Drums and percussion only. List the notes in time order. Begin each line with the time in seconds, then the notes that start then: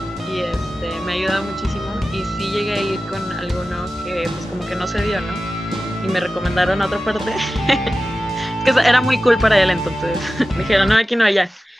0.16 open hi-hat
0.54 kick, open hi-hat
0.91 open hi-hat
1.27 snare, open hi-hat
1.65 kick, open hi-hat
2.02 kick, open hi-hat
2.39 open hi-hat
2.75 snare, open hi-hat
3.13 open hi-hat
3.49 kick, open hi-hat
3.87 open hi-hat
4.25 snare, open hi-hat
4.62 open hi-hat
4.98 kick, open hi-hat
5.35 open hi-hat
5.71 snare, open hi-hat
6.08 open hi-hat
6.45 kick, open hi-hat
6.82 open hi-hat
7.19 snare, open hi-hat
7.56 kick, open hi-hat
7.93 kick, open hi-hat
8.29 open hi-hat
8.66 snare, open hi-hat
9.03 open hi-hat
9.40 kick, open hi-hat
9.78 open hi-hat
10.14 snare, open hi-hat
10.51 kick, open hi-hat
10.88 kick, open hi-hat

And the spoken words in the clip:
y este me ha ayudado muchísimo y sí llegué a ir con alguno que pues como que no se dio, ¿no? Y me recomendaron otra parte. es que era muy cool para él entonces. Dijeron, no, aquí no, allá.